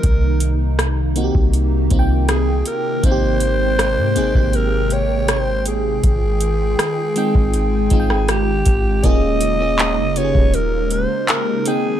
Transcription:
Already playing: D#4 A#4
0.03 C2 C3 D#3 A#3, kick, closed hi-hat
0.40 closed hi-hat
0.79 cross-stick, closed hi-hat
1.16 A#3 C4 D#4 F#4, closed hi-hat
1.24 G4
1.35 C2, kick
1.53 closed hi-hat
1.90 C2 A#3 C4 D#4 F4, kick, closed hi-hat
1.99 G5
2.29 G#4, cross-stick, closed hi-hat
2.66 A#4, closed hi-hat
3.03 G#1 C3 G#3 A#3 C4 D#4 F4 C5 G5, kick, closed hi-hat
3.11 G4
3.40 closed hi-hat
3.79 cross-stick, closed hi-hat
3.98 G#2
4.16 G#1 A#3 C4 D#4 G#4, closed hi-hat
4.34 G#1 C3 A#3 D#4 G4, kick
4.53 A#4, closed hi-hat
4.90 C#5, closed hi-hat
5.28 C5, cross-stick, closed hi-hat
5.66 G#4, closed hi-hat
6.04 G#1 D#3 G#3 F4 G5, kick, closed hi-hat
6.41 closed hi-hat
6.79 cross-stick, closed hi-hat
7.16 G#3 C4 D#4 G5, closed hi-hat
7.35 G#1, kick
7.54 closed hi-hat
7.90 G#1 G#3 C4 D#4 F4, kick, closed hi-hat
8.00 G5
8.10 cross-stick
8.28 G4, cross-stick, closed hi-hat
8.66 G#1, kick, closed hi-hat
9.04 D#1 C#3 G#3 A#3 C#4 D#4 F4 G#4 D#5, kick, closed hi-hat
9.41 closed hi-hat
9.60 A#3 C#4 F4 G#4
9.79 clap, closed hi-hat
9.98 F1
10.16 A#3 C#4 F4 G4 C#5, closed hi-hat
10.25 G#4
10.35 D#1, kick
10.54 A#4, closed hi-hat
10.90 C5, closed hi-hat
11.28 A#4, clap, closed hi-hat
11.66 D#3 A#3 C4 D#4 G#4 G5, closed hi-hat

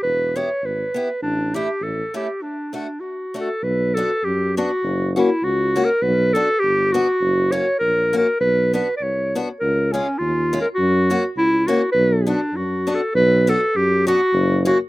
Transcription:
0.03 E1 B4
0.36 B3 E4 G4 C#5
0.62 G#1 B4
0.94 B3 E4 G4
1.22 A1 D4
1.54 A3 D4 E4 G4
1.80 A1 A4
2.14 A3 C#4 E4 G4
2.42 D4
2.73 A3 D4 F#4
3.00 F#4
3.34 A3 D4 F#4
3.40 A4
3.62 B1 B4
3.94 B3 D4 A4
3.98 F#4
4.24 F#2 G4
4.57 B3 D4 F#4
4.83 F#1
5.16 A#3 C#4 E4 F#4
5.42 C#2 F#4
5.76 A#3 C#4 F#4
5.85 A#4
6.02 B1 B4
6.34 B3 D4 F#4 A4
6.60 G1 G4
6.92 B3 D4 F#4
7.20 F#1
7.52 A#3 C#4 F#4 C#5
7.79 A#1 A#4
8.13 A#3 C#4 F#4
8.18 A#4
8.40 B1 B4
8.73 B3 D4 F#4 B4
8.97 D5
9.02 C2 C#5
9.35 B3 D4 F#4
9.60 C#2 A#4
9.92 G#3 C#4 F4
10.18 D#2 F4
10.53 G#3 C#4 F4
10.61 A#4
10.75 F#2 F#4
11.10 A#3 C#4 F#4
11.36 C#2 E4
11.67 A#3 C#4 F#4
11.92 B1 B4
12.27 B3 D4 F#4
12.53 F#2 F#4
12.87 B3 D4 F#4
12.95 A4
13.15 B1 B4
13.47 B3 D4 F#4 A4
13.75 F#2 G4
14.07 B3 D4 F#4
14.33 F#1
14.65 A#3 C#4 F#4

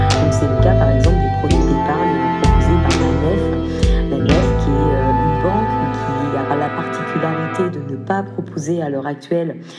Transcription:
Already playing: G1 A2 C3 A3 B3 C4 E4 G4 B4 G5
0.10 A2 A3 C4, clap, closed hi-hat
0.14 G4 A4 E5
0.59 A1
1.04 G1 G5, kick, closed hi-hat
1.49 F1 C3 F3 A3 C4 E4 F4 E5, kick, closed hi-hat
1.54 G4 G#4 A5
1.61 A4
2.44 E1, kick, closed hi-hat
2.89 F3 C4 E4, clap, closed hi-hat
2.93 G4 A#4
3.01 B4
3.83 kick, closed hi-hat
4.20 A2
4.26 C3 A3 B3 E4, floor tom
4.31 A1 C3 A3 C4 G4 B4 A5, snare
4.37 G4
4.42 B4

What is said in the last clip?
Donc, c'est le cas, par exemple, des produits d'épargne proposés par la NEF. La NEF, qui est une banque qui n'a pas la particularité de ne pas proposer à l'heure actuelle